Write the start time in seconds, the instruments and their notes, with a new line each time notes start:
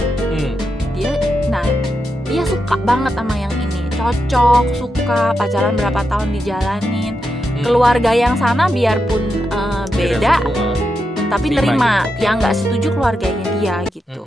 Already playing: upright bass F#1, nylon-string guitar F#3
0.01 nylon-string guitar C5
0.17 nylon-string guitar A#3 E4 G#4, closed hi-hat
0.21 nylon-string guitar A#4
0.38 closed hi-hat
0.59 nylon-string guitar E3 A3 D4, cross-stick, closed hi-hat
0.80 upright bass F1, nylon-string guitar F2, kick, closed hi-hat
1.01 nylon-string guitar D5, closed hi-hat
1.21 nylon-string guitar E3 A3 D4, cross-stick, closed hi-hat
1.42 upright bass C2, closed hi-hat
1.63 upright bass C2, nylon-string guitar C3 E3 A3 D4 C5, kick, closed hi-hat
1.84 cross-stick, closed hi-hat
2.05 closed hi-hat
2.25 nylon-string guitar F3 B3 D4 A4, closed hi-hat
2.46 upright bass G1, nylon-string guitar G2 B4, kick, cross-stick, closed hi-hat
2.67 nylon-string guitar G4, closed hi-hat
2.88 nylon-string guitar F3 B3 D4, closed hi-hat
3.08 upright bass D2, closed hi-hat
3.29 upright bass D2, nylon-string guitar D3, kick, cross-stick, closed hi-hat
3.50 nylon-string guitar F3 B3 D4, closed hi-hat
3.71 closed hi-hat
3.91 nylon-string guitar E3 B3 D4, cross-stick, closed hi-hat
4.12 upright bass C2, nylon-string guitar C3, kick, closed hi-hat
4.33 nylon-string guitar B4, closed hi-hat
4.53 nylon-string guitar E3 B3 D4, cross-stick, closed hi-hat
4.74 upright bass G2, closed hi-hat
4.95 nylon-string guitar G2 E3 B3 D4 D5, upright bass G2, kick, closed hi-hat
5.16 cross-stick, closed hi-hat
5.36 closed hi-hat
5.40 nylon-string guitar B4
5.57 nylon-string guitar E3 B3 D4 C5, closed hi-hat
5.78 upright bass C2, nylon-string guitar C3 E3 B3 D4, kick, cross-stick, closed hi-hat
5.99 closed hi-hat
6.19 nylon-string guitar E3 D4, closed hi-hat
6.40 upright bass G2, closed hi-hat
6.61 upright bass G2, nylon-string guitar G2, kick, cross-stick, closed hi-hat
6.81 nylon-string guitar E3 B3 D4, closed hi-hat
7.02 upright bass A1, closed hi-hat
7.23 upright bass B1, nylon-string guitar E3 B3 D4, cross-stick, closed hi-hat
7.43 upright bass C2, nylon-string guitar C3, kick, closed hi-hat
7.64 closed hi-hat
7.85 nylon-string guitar E3 B3 D4, cross-stick, closed hi-hat
8.05 upright bass G2, kick, closed hi-hat
8.26 upright bass G2, nylon-string guitar G2 E3 B3 D4, kick, closed hi-hat
8.47 nylon-string guitar D4, cross-stick, closed hi-hat
8.68 closed hi-hat
8.73 nylon-string guitar G4
8.89 nylon-string guitar A3 E4 G#4 B4, kick, closed hi-hat
9.09 upright bass F#1, nylon-string guitar F#3, kick, cross-stick, closed hi-hat
9.14 nylon-string guitar A4
9.30 nylon-string guitar E4, closed hi-hat
9.51 nylon-string guitar A3 E4 G#4, closed hi-hat
9.71 upright bass A#1, kick, closed hi-hat
9.92 upright bass B1, nylon-string guitar B2 D#3 A3 C#4, kick, cross-stick, closed hi-hat
10.13 nylon-string guitar D#3 A3 C#4, closed hi-hat
10.34 closed hi-hat
10.39 nylon-string guitar B4
10.54 nylon-string guitar G#3 D#4 F#4, kick, cross-stick, closed hi-hat
10.75 upright bass E2, nylon-string guitar E3, kick, closed hi-hat
10.80 nylon-string guitar G#4
10.96 nylon-string guitar F#4, closed hi-hat
11.16 nylon-string guitar G#3 D#4 F#4, cross-stick, closed hi-hat
11.37 upright bass B1, kick, closed hi-hat
11.58 upright bass B1, nylon-string guitar B2 G#3 D#4 F#4, kick, closed hi-hat
11.79 cross-stick, closed hi-hat
11.99 closed hi-hat
12.04 nylon-string guitar E5
12.20 nylon-string guitar A#3 F4 A4, kick, closed hi-hat
12.40 upright bass G2, nylon-string guitar G3, kick, cross-stick, closed hi-hat
12.47 nylon-string guitar C5
12.61 nylon-string guitar A#4, closed hi-hat
12.82 nylon-string guitar A#3 F4, closed hi-hat
13.03 upright bass G2, kick, closed hi-hat
13.23 upright bass F#2, nylon-string guitar F#3 A#3 E4 G#4, kick, cross-stick, closed hi-hat
13.44 nylon-string guitar A#3 E4 G#4, closed hi-hat
13.65 closed hi-hat
13.85 nylon-string guitar C4, kick